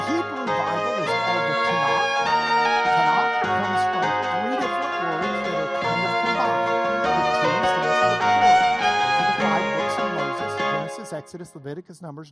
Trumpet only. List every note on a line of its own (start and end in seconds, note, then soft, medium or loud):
0.00 0.20 G#4 medium
0.47 0.84 G#4 medium
1.08 2.23 C#5 loud
2.27 3.44 A#4 loud
3.42 4.05 F#4 loud
4.03 4.64 G#4 medium
4.62 5.03 F4 medium
5.02 5.35 F#4 medium
5.63 5.81 F4 medium
5.84 7.07 F4 medium
7.06 8.22 F#4 loud
8.21 8.80 A#4 loud
8.82 9.41 G#4 loud
9.40 9.79 A#4 loud
9.79 10.00 G#4 medium
9.98 10.42 F4 medium
10.41 10.59 G#4 medium
10.59 10.78 G#4 medium